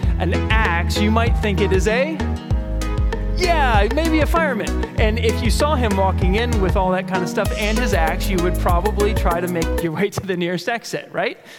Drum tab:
CC |----------------|----------------|----------------|x---------------|
HH |----------------|--x---x---x---x-|--x---x---x-----|--x---x---x---x-|
SH |----------------|----------------|----------------|xxxxxxxxxxxxxxxx|
SD |----r----r-r--r-|----r----r-rr--r|----r-r--r-r----|----r----r-rr--r|
BD |o--o----o--o----|o--o----o--o----|o--o----o-oo----|o--o----o--o----|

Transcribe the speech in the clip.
an axe, you might think it is a yeah, maybe a fireman. And if you saw him walking in with all that kind of stuff and his axe, you would probably try to make your way to the nearest exit, right?